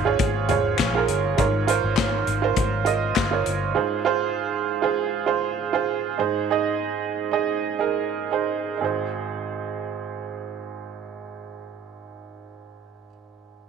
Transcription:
0.00 0.18 G#1 medium
0.00 1.39 G#2 medium
0.00 0.05 F4 medium
0.00 0.06 G#4 medium
0.00 1.40 C5 medium
0.00 0.07 C#5 medium
0.05 0.39 F4 medium
0.05 0.39 G#4 medium
0.05 0.40 C#5 medium
0.19 0.75 G#1 medium
0.19 kick loud
0.19 closed hi-hat medium
0.49 0.83 F4 medium
0.49 0.84 G#4 medium
0.49 0.84 C#5 medium
0.49 closed hi-hat medium
0.49 floor tom medium
0.79 1.07 A#1 medium
0.79 kick medium
0.79 snare medium
0.79 clap medium
0.79 closed hi-hat medium
0.95 1.28 F4 medium
0.95 1.29 G#4 medium
0.95 1.29 A#4 medium
1.08 1.36 G1 medium
1.08 closed hi-hat medium
1.38 1.81 G#1 medium
1.38 2.24 G#2 medium
1.38 1.61 F4 medium
1.38 1.62 A#4 medium
1.38 1.62 C#5 medium
1.38 kick medium
1.38 closed hi-hat medium
1.67 2.24 F4 medium
1.67 2.24 A#4 medium
1.67 2.25 C5 medium
1.67 closed hi-hat medium
1.84 2.24 G#1 medium
1.97 kick medium
1.97 snare medium
1.97 clap medium
1.97 closed hi-hat medium
2.27 2.55 G#1 medium
2.27 closed hi-hat medium
2.42 2.76 F4 medium
2.42 2.77 A#4 medium
2.42 2.77 C5 medium
2.57 3.12 G#1 medium
2.57 kick medium
2.57 closed hi-hat medium
2.85 3.20 F4 medium
2.85 3.20 A#4 medium
2.85 3.21 D#5 medium
2.85 closed hi-hat soft
3.16 3.44 G1 medium
3.16 kick medium
3.16 snare loud
3.16 clap medium
3.16 closed hi-hat medium
3.31 3.65 F4 medium
3.31 3.66 A#4 medium
3.31 3.66 C#5 medium
3.46 3.74 G1 medium
3.46 closed hi-hat medium
3.75 4.61 G#2 medium
3.75 3.99 F4 medium
3.75 3.99 G#4 medium
3.75 3.99 C5 medium
4.05 4.62 F4 medium
4.05 4.62 G#4 medium
4.05 4.63 C5 medium
4.82 5.16 F4 medium
4.82 5.16 G#4 medium
4.82 5.17 C5 medium
5.26 5.61 F4 medium
5.26 5.61 G#4 medium
5.26 5.62 C5 medium
5.73 6.08 F4 medium
5.73 6.08 G#4 medium
5.73 6.09 C5 medium
6.18 7.10 G#2 medium
6.18 6.43 D#4 medium
6.18 6.43 G#4 medium
6.18 6.44 C5 medium
6.50 7.11 D#4 medium
6.50 7.11 G#4 medium
6.50 7.12 D#5 medium
7.31 7.68 D#4 medium
7.31 7.69 G#4 medium
7.31 7.69 D#5 medium
7.79 8.18 D#4 medium
7.79 8.18 G#4 medium
7.79 8.19 A#4 medium
8.31 8.70 D#4 medium
8.31 8.71 G#4 medium
8.31 8.71 C5 medium
8.77 13.08 G#1 medium
8.77 13.06 D#4 medium
8.77 13.07 G#4 soft
8.85 13.09 C5 medium

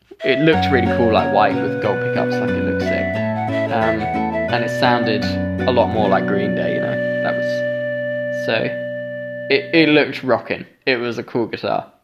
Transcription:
0.21 0.51 E5 medium
0.52 1.16 F#2 medium
0.52 0.84 A#4 medium
0.52 0.85 C#5 medium
0.52 0.86 F#5 medium
0.52 0.89 F#5 medium
0.85 1.38 A#3 soft
0.85 1.38 C#4 soft
0.85 1.38 F#4 medium
0.85 1.02 A#4 soft
0.85 1.01 C#5 medium
0.85 1.19 C#5 medium
0.85 1.00 F#5 medium
1.01 1.17 C#5 soft
1.01 1.18 F#5 soft
1.18 1.82 C#3 medium
1.18 1.50 A#4 medium
1.18 1.51 C#5 medium
1.18 1.55 C#5 medium
1.18 1.52 F#5 medium
1.50 1.77 A#2 soft
1.50 1.77 C#4 soft
1.50 1.77 F#4 soft
1.50 1.67 A#4 medium
1.50 2.86 B4 medium
1.50 1.67 C#5 medium
1.50 1.66 F#5 medium
1.67 1.84 C#5 soft
1.67 1.84 F#5 soft
1.83 2.47 B2 medium
1.83 2.15 B4 medium
1.83 2.16 D5 medium
1.83 2.17 F#5 medium
2.15 2.68 B3 soft
2.15 2.68 D4 soft
2.15 2.68 F#4 soft
2.15 2.32 B4 soft
2.15 2.32 D5 soft
2.15 2.31 F#5 medium
2.32 2.47 D5 soft
2.32 2.47 F#5 soft
2.47 3.12 F#2 medium
2.47 2.79 B4 medium
2.47 2.79 D5 medium
2.47 2.80 F#5 medium
2.80 3.07 B3 soft
2.80 3.07 D4 soft
2.80 3.08 F#4 medium
2.80 2.97 B4 medium
2.80 2.98 D5 medium
2.80 2.96 F#5 medium
2.85 3.32 E5 medium
2.98 3.15 D5 soft
2.98 3.14 F#5 soft
3.14 3.78 A2 medium
3.14 3.47 E4 medium
3.14 3.47 A4 medium
3.14 3.48 C#5 medium
3.14 3.46 E5 medium
3.14 3.48 A5 medium
3.35 3.52 F#5 medium
3.47 4.01 A3 soft
3.47 4.01 C#4 soft
3.47 3.64 E4 soft
3.47 4.02 E4 soft
3.47 3.65 A4 soft
3.47 3.64 E5 soft
3.47 3.69 E5 medium
3.47 3.64 A5 medium
3.66 3.81 E4 soft
3.66 3.81 A4 soft
3.66 3.82 C#5 medium
3.66 3.81 A5 soft
3.81 4.47 E2 medium
3.81 4.14 E4 medium
3.81 4.15 A4 medium
3.81 4.15 C#5 medium
3.81 4.14 E5 medium
3.81 3.98 E5 medium
3.81 4.15 A5 medium
3.99 4.34 F#5 medium
4.13 4.41 A3 soft
4.13 4.42 C#4 soft
4.13 4.42 E4 medium
4.13 4.32 E4 medium
4.13 4.32 A4 medium
4.13 4.32 E5 medium
4.13 4.31 A5 medium
4.32 4.50 E4 soft
4.32 4.48 A4 soft
4.32 4.51 E5 medium
4.32 4.49 A5 soft
4.48 5.19 B2 medium
4.48 4.84 B4 medium
4.48 4.85 D5 medium
4.48 5.60 D5 medium
4.48 4.85 F#5 medium
4.84 5.44 B3 soft
4.84 5.45 D4 soft
4.84 5.45 F#4 soft
4.84 5.03 B4 soft
4.84 5.04 D5 soft
4.84 5.02 F#5 medium
5.04 5.21 D5 soft
5.04 5.22 F#5 soft
5.22 5.97 F#2 medium
5.22 5.58 B4 medium
5.22 5.59 D5 medium
5.22 5.60 F#5 medium
5.58 5.91 B3 soft
5.58 5.91 D4 soft
5.58 5.91 F#4 medium
5.58 5.79 B4 medium
5.58 5.80 D5 medium
5.58 5.80 F#5 medium
5.81 5.96 D5 soft
5.81 6.00 F#5 soft
5.91 10.37 B2 soft
5.91 10.41 F#3 soft
5.96 10.45 B3 soft
5.96 10.46 B4 medium
5.96 10.00 D5 medium
6.03 10.49 D4 soft
6.03 10.53 F#4 medium
6.03 10.55 D5 medium
6.11 10.61 F#5 medium

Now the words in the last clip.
it looked really cool, like white with gold pickups, like it looked sick. Um, and it sounded a lot more like Green Day, you know. That was so. It it looked rocking. It was a cool guitar.